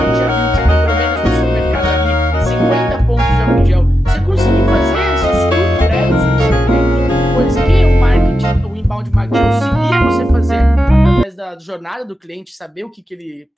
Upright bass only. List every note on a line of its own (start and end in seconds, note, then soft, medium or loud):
0.06 0.50 A#1 medium
0.54 0.64 A#2 medium
0.65 1.21 D#2 medium
1.24 1.60 A#1 medium
1.64 1.73 C#2 medium
1.73 1.82 D2 medium
1.83 2.38 D#2 medium
2.41 2.85 A#1 medium
2.88 2.99 F2 medium
2.99 3.27 A#1 medium
3.29 3.56 B1 medium
3.58 4.01 F1 medium
4.06 4.16 F1 medium
4.17 4.72 F#1 medium
4.75 5.18 C#2 medium
5.22 5.32 D#2 medium
5.33 5.77 F2 medium
5.80 5.90 D#2 medium
5.91 6.18 C2 medium
6.21 6.48 C2 medium
6.49 7.05 A#1 medium
7.09 7.45 F1 medium
7.47 7.56 G#1 medium
7.57 7.66 E1 medium
7.67 8.22 F1 medium
8.26 8.53 C2 medium
8.55 8.82 F2 medium
8.84 9.12 A#2 medium
9.13 9.41 A2 medium
9.42 9.70 G#2 medium
9.72 9.99 A#2 medium
10.00 10.29 F2 medium
10.29 10.58 D#2 medium
10.59 10.86 C#2 medium
10.87 11.16 C2 medium
11.16 11.23 A#1 medium